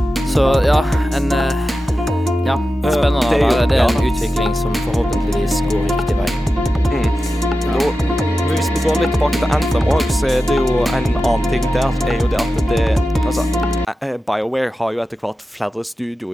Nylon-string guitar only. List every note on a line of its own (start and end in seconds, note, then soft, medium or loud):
0.00 0.14 F4 medium
0.16 0.43 D#4 medium
0.45 0.54 F4 medium
0.54 0.72 D#4 medium
0.73 0.91 F4 medium
0.92 1.28 D#4 loud
1.31 1.67 F4 medium
1.69 1.96 D#4 medium
1.98 2.07 F4 medium
2.07 2.25 D#4 medium
2.26 2.44 F4 medium
2.45 2.81 D#4 medium
2.84 3.19 F4 medium
3.22 3.49 D#4 medium
3.50 3.59 F4 medium
3.60 3.78 D#4 medium
3.79 3.97 F4 medium
3.98 4.34 D#4 loud
4.36 4.72 F4 medium
4.74 5.01 D#4 medium
5.03 5.12 F4 medium
5.13 5.31 D#4 medium
5.32 5.50 F4 medium
5.51 5.87 D#4 loud
5.89 6.25 F4 medium
6.27 6.54 D#4 medium
6.56 6.65 F4 medium
6.66 6.84 D#4 medium
6.85 7.03 F4 medium
7.04 7.40 D#4 loud
7.42 7.78 F4 medium
7.80 8.07 D#4 loud
8.09 8.18 F4 medium
8.19 8.37 D#4 medium
8.38 8.56 F4 medium
8.57 8.93 D#4 loud
8.95 9.31 F4 medium
9.33 9.60 D#4 medium
9.62 9.71 F4 medium
9.71 9.89 D#4 medium
9.90 10.09 F4 medium
10.10 10.46 D#4 loud
10.48 10.84 F4 medium
10.86 11.13 D#4 medium
11.15 11.24 F4 medium
11.24 11.42 D#4 medium
11.43 11.61 F4 medium
11.62 11.98 D#4 medium
12.01 12.37 F4 medium
12.39 12.66 D#4 medium
12.68 12.77 F4 medium
12.77 12.95 D#4 medium
12.96 13.14 F4 medium
13.15 13.51 D#4 loud
13.53 13.85 F4 medium